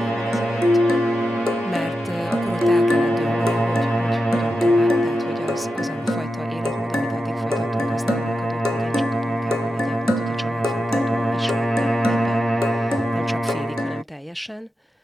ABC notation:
X:1
M:7/8
L:1/8
Q:1/4=105
K:Bbm
V:1 name="Kalimba"
z B, F D2 A D | z B, F D2 A D | z B, F D2 A D | B,2 A D2 A D |
B,2 A D2 A D | B,2 A D2 A D | B,2 A D2 A D |]
V:2 name="String section" clef=bass
[B,,A,D]6- [B,,A,D]- | [B,,A,D]6- [B,,A,D]- | [B,,A,D]6- [B,,A,D] | z6 z |
z6 z | z6 z | z6 z |]
V:3 name="Cello" clef=bass
B,,6- B,, | B,,6- B,,- | B,,6- B,, | B,,6- B,,- |
B,,6- B,, | B,,6- B,,- | B,,6- B,, |]